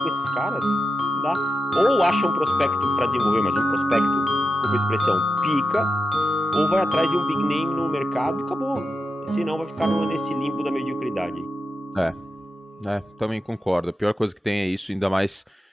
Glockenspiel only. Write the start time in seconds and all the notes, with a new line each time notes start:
Already playing: C#6
0.27 F6
0.62 D#6
0.99 C#6
1.35 F6
1.73 D#6
2.11 C#6
2.47 D#6
2.82 C#6
3.20 D#6
3.56 F#6
3.92 D#6
4.27 C#6
4.64 F6
5.00 D#6
5.37 C#6
5.74 F6
6.12 D#6
6.53 D#6
6.92 C#6
9.82 C#6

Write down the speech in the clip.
com esses caras. Não dá. Ou acha um prospecto para desenvolver, mas um prospecto, desculpa a expressão, pica, ou vai atrás de um big name no mercado e acabou. Senão vai ficar no, nesse limbo da mediocridade. É, é, também concordo. A pior coisa que tem é isso, ainda mais